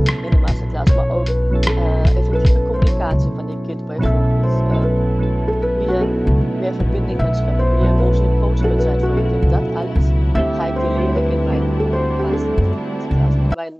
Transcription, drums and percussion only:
0.06 cross-stick loud
0.06 closed hi-hat medium
0.32 kick medium
0.48 closed hi-hat medium
0.87 kick loud
0.87 closed hi-hat medium
1.26 closed hi-hat medium
1.63 closed hi-hat medium
1.67 cross-stick loud
2.05 kick medium
2.05 closed hi-hat medium
2.45 kick medium
2.45 closed hi-hat medium
2.82 kick medium
2.87 closed hi-hat medium

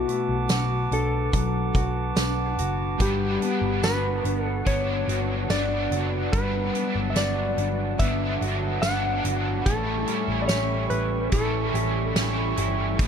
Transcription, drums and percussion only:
0.09 closed hi-hat soft
0.49 snare loud
0.49 closed hi-hat medium
0.49 tambourine medium
0.92 closed hi-hat soft
1.33 kick medium
1.33 closed hi-hat medium
1.75 kick medium
1.75 closed hi-hat soft
2.17 snare loud
2.17 closed hi-hat medium
2.17 tambourine medium
2.59 closed hi-hat medium
3.00 kick loud
3.00 closed hi-hat medium
3.42 closed hi-hat soft
3.83 snare loud
3.83 closed hi-hat medium
3.83 tambourine medium
4.25 closed hi-hat soft
4.66 kick medium
4.66 closed hi-hat medium
5.09 closed hi-hat soft
5.50 snare loud
5.50 closed hi-hat medium
5.50 tambourine medium
5.92 closed hi-hat medium
6.33 kick loud
6.33 closed hi-hat medium
6.75 closed hi-hat soft
7.16 snare loud
7.16 closed hi-hat medium
7.16 tambourine medium
7.58 closed hi-hat soft
7.99 kick medium
7.99 closed hi-hat medium
8.42 closed hi-hat soft
8.83 snare loud
8.83 closed hi-hat medium
8.83 tambourine medium
9.25 closed hi-hat medium
9.66 kick loud
9.66 closed hi-hat medium
10.07 closed hi-hat soft
10.48 snare loud
10.48 closed hi-hat medium
10.48 tambourine medium
10.90 closed hi-hat soft
11.32 kick medium
11.32 closed hi-hat medium
11.75 closed hi-hat soft
12.16 snare loud
12.16 closed hi-hat medium
12.16 tambourine medium
12.57 closed hi-hat medium
12.99 kick loud
12.99 closed hi-hat medium

